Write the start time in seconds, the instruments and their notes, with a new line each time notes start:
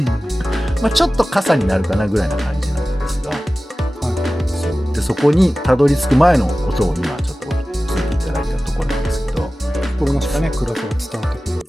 Already playing: analog synth pad B3 C#4 E4 G#5
0.06 tine electric piano C#4 E4 G#4 A4 C#5, kick, tambourine
0.21 soft synth lead F#4, tambourine
0.29 sub bass A1, open hi-hat, tambourine
0.45 sub bass A1, tine electric piano C#4 E4 G#4 A4 C#5, soft synth lead F#4, closed hi-hat, tambourine
0.52 snare, tambourine
0.68 kick, closed hi-hat, tambourine
0.77 cross-stick, open hi-hat, tambourine
0.91 tine electric piano C#4 E4 G#4 A4 C#5, soft synth lead A4, closed hi-hat, tambourine
1.00 sub bass E1, soft synth lead A4, tambourine
1.14 closed hi-hat, tambourine
1.23 open hi-hat, tambourine
1.38 cross-stick, closed hi-hat, tambourine
1.46 tine electric piano C#4 E4 G#4 A4 C#5, soft synth lead A4, snare, tambourine
1.60 sub bass E2, tine electric piano C#4 E4 G#4 A4 C#5, kick, closed hi-hat, tambourine
1.69 open hi-hat, tambourine
1.84 cross-stick, closed hi-hat, tambourine
1.92 sub bass B1, tine electric piano D4 F#4 A4 B4 C#5, analog synth pad D4 F#4 A4, kick, tambourine
2.08 tambourine
2.16 sub bass B1, soft synth lead D5, open hi-hat, tambourine
2.30 sub bass B1, tine electric piano D4 F#4 A4 B4 C#5, closed hi-hat, tambourine
2.39 snare, tambourine
2.54 tambourine
2.63 cross-stick, open hi-hat, tambourine
2.77 tine electric piano D4 F#4 A4 B4 C#5, soft synth lead B4, closed hi-hat, tambourine
2.85 sub bass F#1, soft synth lead B4, tambourine
3.00 tine electric piano D4 F#4 A4 B4 C#5, soft synth lead B4, tambourine
3.09 sub bass F#1, open hi-hat, tambourine
3.24 soft synth lead A4, closed hi-hat, tambourine
3.32 soft synth lead A4, snare, tambourine
3.47 kick, closed hi-hat, tambourine
3.56 analog synth pad B3 D4, open hi-hat, tambourine
3.70 cross-stick, closed hi-hat, tambourine
3.78 tine electric piano D4 E4 A4 B4 D5, kick, tambourine
3.93 tambourine
4.02 sub bass E2, soft synth lead F#4, open hi-hat, tambourine
4.17 sub bass E2, tine electric piano D4 E4 A4 B4 D5, closed hi-hat, tambourine
4.25 snare, tambourine
4.39 kick, tambourine
4.47 open hi-hat, tambourine
4.63 tine electric piano D4 E4 A4 B4 D5, soft synth lead A4, closed hi-hat, tambourine
4.72 sub bass D2, soft synth lead F#4, tambourine
4.86 soft synth lead F#4, tambourine
4.94 sub bass B1, open hi-hat, tambourine
5.10 cross-stick, closed hi-hat, tambourine
5.18 snare, tambourine
5.33 kick, closed hi-hat, tambourine
5.42 sub bass D2, open hi-hat, tambourine
5.55 tine electric piano D4 E4 A4 B4 D5, cross-stick, closed hi-hat, tambourine
5.64 sub bass B1, analog synth pad C#4 A4, tine electric piano D4 F#4 A4 B4 C#5, kick, tambourine
5.79 tambourine
5.88 sub bass B1, soft synth lead D5, open hi-hat, tambourine
6.03 sub bass B1, tine electric piano D4 F#4 A4 B4 C#5, closed hi-hat, tambourine
6.11 snare, tambourine
6.26 tambourine
6.34 cross-stick, open hi-hat, tambourine
6.49 tine electric piano D4 F#4 A4 B4 C#5, soft synth lead B4, closed hi-hat, tambourine
6.58 sub bass F#1, soft synth lead B4, tambourine
6.72 tine electric piano D4 F#4 A4 B4 C#5, soft synth lead B4, tambourine
6.81 sub bass F#1, open hi-hat, tambourine
6.95 soft synth lead F#4, closed hi-hat, tambourine
7.04 soft synth lead F#4, snare, tambourine
7.18 kick, closed hi-hat, tambourine
7.27 analog synth pad B3 E4 G#5, open hi-hat, tambourine
7.41 cross-stick, closed hi-hat, tambourine
7.50 tine electric piano C#4 E4 G#4 A4 C#5, kick, tambourine
7.65 soft synth lead F#4, tambourine
7.74 sub bass A1, open hi-hat, tambourine
7.89 sub bass A1, tine electric piano C#4 E4 G#4 A4 C#5, soft synth lead F#4, closed hi-hat, tambourine
7.97 snare, tambourine
8.11 kick, closed hi-hat, tambourine
8.20 open hi-hat, tambourine
8.35 tine electric piano C#4 E4 G#4 A4 C#5, soft synth lead A4, closed hi-hat, tambourine
8.43 sub bass E1, soft synth lead A4, tambourine
8.58 closed hi-hat, tambourine
8.67 sub bass E1, open hi-hat, tambourine
8.82 cross-stick, closed hi-hat, tambourine
8.90 tine electric piano C#4 E4 G#4 A4 C#5, soft synth lead A4, snare, tambourine
9.05 tine electric piano C#4 E4 G#4 A4 C#5, kick, snare, closed hi-hat, tambourine
9.13 open hi-hat, tambourine
9.28 cross-stick, closed hi-hat, tambourine
9.36 sub bass B1, analog synth pad C#4 D4 F#4 A4, tine electric piano D4 F#4 A4 B4 C#5, kick, tambourine
9.51 tambourine
9.60 sub bass B1, soft synth lead D5, open hi-hat, tambourine
9.74 sub bass B1, tine electric piano D4 F#4 A4 B4 C#5, closed hi-hat, tambourine
9.83 snare, tambourine
9.98 tambourine
10.06 cross-stick, open hi-hat, tambourine
10.21 tine electric piano D4 F#4 A4 B4 C#5, soft synth lead B4, closed hi-hat, tambourine
10.30 sub bass F#1, soft synth lead B4, tambourine
10.44 tine electric piano D4 F#4 A4 B4 C#5, soft synth lead B4, tambourine
10.53 sub bass F#1, open hi-hat, tambourine
10.67 soft synth lead A4, closed hi-hat, tambourine
10.76 soft synth lead A4, snare, tambourine
10.91 kick, closed hi-hat, tambourine
11.00 analog synth pad B3, open hi-hat, tambourine
11.13 cross-stick, closed hi-hat, tambourine
11.23 tine electric piano D4 E4 A4 B4 D5, kick, tambourine
11.37 tambourine
11.46 sub bass E2, soft synth lead F#4, open hi-hat, tambourine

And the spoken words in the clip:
まあちょっと傘になるかなぐらいな感じなんですが、はいはそう。で、そこにたどり着く前の音を今ちょっとお聞いていただいたところなんですけど、い。心なしかね、暗さが伝わってくる。